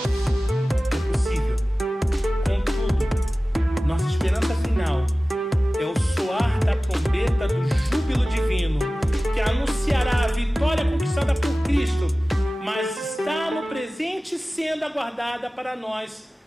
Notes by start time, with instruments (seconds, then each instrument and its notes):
0.05 808-style bass A1, synth keys G4, kick, closed hi-hat, crash
0.27 808-style bass A1, kick, cross-stick, closed hi-hat
0.49 808-style bass C3, synth keys A4, closed hi-hat
0.70 808-style bass A1, synth keys C5, kick, closed hi-hat
0.78 closed hi-hat
0.85 closed hi-hat
0.92 808-style bass E2, synth keys G4, snare, clap, closed hi-hat
1.03 808-style bass A1
1.14 808-style bass A1, kick, closed hi-hat
1.25 synth keys A4
1.36 synth keys A4, closed hi-hat
1.58 808-style bass G1, closed hi-hat
1.80 synth keys G4, closed hi-hat
2.02 808-style bass E1, kick, closed hi-hat
2.07 closed hi-hat
2.13 snare, closed hi-hat
2.18 closed hi-hat
2.24 synth keys A4, closed hi-hat
2.45 808-style bass E1, synth keys B4, kick, closed hi-hat
2.67 synth keys G4, snare, clap, closed hi-hat
2.89 808-style bass E1, kick, closed hi-hat
3.00 synth keys A4, closed hi-hat
3.11 808-style bass E1, synth keys A4, kick, closed hi-hat
3.17 closed hi-hat
3.22 closed hi-hat
3.28 closed hi-hat
3.33 closed hi-hat
3.55 808-style bass D2, synth keys E4, kick, closed hi-hat
3.77 808-style bass D2, kick, cross-stick, closed hi-hat
3.99 808-style bass D3, synth keys F#4, closed hi-hat
4.10 808-style bass D2
4.21 808-style bass D2, synth keys A4, kick, closed hi-hat
4.28 closed hi-hat
4.35 closed hi-hat
4.43 synth keys E4, snare, clap, closed hi-hat
4.64 808-style bass D2, kick, closed hi-hat
4.76 synth keys F#4
4.86 synth keys F#4, closed hi-hat
5.08 closed hi-hat
5.30 synth keys G4, closed hi-hat
5.52 808-style bass C2, kick, closed hi-hat
5.74 synth keys A4, closed hi-hat
5.96 808-style bass E2, synth keys C5, kick, closed hi-hat
6.18 synth keys G4, snare, clap, closed hi-hat
6.40 808-style bass G2, kick, closed hi-hat
6.51 synth keys A4
6.61 808-style bass C2, synth keys A4, kick, closed hi-hat
6.72 cross-stick
6.83 closed hi-hat, open hi-hat
6.91 808-style bass D2, snare, closed hi-hat
6.95 clap, closed hi-hat
7.05 808-style bass A1, synth keys G4, kick, closed hi-hat
7.27 808-style bass A1, kick, cross-stick, closed hi-hat
7.49 808-style bass C3, synth keys A4, closed hi-hat
7.71 808-style bass A1, synth keys C5, kick, closed hi-hat
7.78 closed hi-hat
7.86 closed hi-hat
7.93 808-style bass E2, synth keys G4, snare, clap, closed hi-hat
8.04 808-style bass A1
8.15 808-style bass A1, kick, closed hi-hat
8.26 synth keys A4
8.37 synth keys A4, closed hi-hat
8.59 808-style bass G1, closed hi-hat
8.81 synth keys G4, closed hi-hat
9.02 808-style bass E1, kick, closed hi-hat
9.08 closed hi-hat
9.13 snare, closed hi-hat
9.19 closed hi-hat
9.25 synth keys A4, closed hi-hat
9.46 808-style bass E1, synth keys B4, kick, closed hi-hat
9.68 synth keys G4, snare, clap, closed hi-hat
9.90 808-style bass E1, kick, closed hi-hat
10.01 synth keys A4, closed hi-hat
10.12 808-style bass E1, synth keys A4, kick, closed hi-hat
10.17 closed hi-hat
10.23 closed hi-hat
10.28 closed hi-hat
10.34 closed hi-hat
10.56 808-style bass D2, synth keys E4, kick, closed hi-hat
10.78 808-style bass D2, kick, cross-stick, closed hi-hat
11.00 808-style bass D3, synth keys F#4, closed hi-hat
11.11 808-style bass D2
11.21 808-style bass D2, synth keys A4, kick, closed hi-hat
11.29 closed hi-hat
11.36 closed hi-hat
11.43 synth keys E4, snare, clap, closed hi-hat
11.65 808-style bass D2, kick, closed hi-hat
11.76 synth keys F#4
11.87 synth keys F#4, closed hi-hat
12.09 closed hi-hat
12.31 synth keys G4, kick, snare
12.75 synth keys A4
12.97 synth keys C5
13.19 synth keys G4
13.51 synth keys A4
13.62 synth keys A4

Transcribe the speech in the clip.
É possível. Contudo, nossa esperança final é o soar da trombeta do júbilo divino, que anunciará a vitória conquistada por Cristo, mas está no presente sendo aguardada para nós